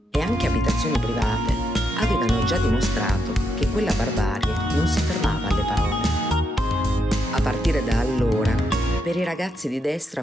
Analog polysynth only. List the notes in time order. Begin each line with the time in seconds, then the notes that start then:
0.15 A#3 C#4 F4
2.29 A#3 C#4 F#4
4.43 A#3 D#4 F#4
6.57 C4 D#4 G#4
8.72 C#4 F4 A#4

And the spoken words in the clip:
e anche abitazioni private avevano già dimostrato che quella barbarie non si fermava alle parole. A partire da allora, per i ragazzi di destra